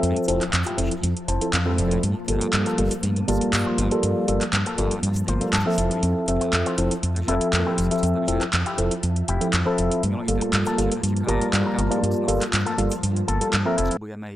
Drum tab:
HH |xxxxxxxxxxxxx-xx|x-xxxxxxxxxxx-xx|x-xxxxxxxxxxx-xx|x-xxxxxxxxxxx-xx|
CP |---xx-------x---|----x-------x---|---xx-------x---|----x-------x---|

HH |x-xxxxxxxxxxx-xx|x-xxxxxxxxxxx-xx|x-xxxxxxxxxxx-xx|
CP |---xx-------x---|----x-------x---|---xx-------x---|